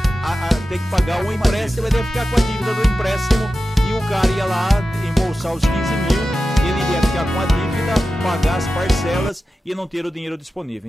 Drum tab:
HH |xoxoxoxo|xoxoxoxo|xoxoxoxo|xoxoxoxo|
SD |--o---o-|--o---o-|--o---o-|--o---o-|
BD |o-o-o-o-|o-o-o-o-|o-o-o-o-|o-o-o-o-|

HH |xoxoxoxo|
SD |--o---o-|
BD |o-o-o-o-|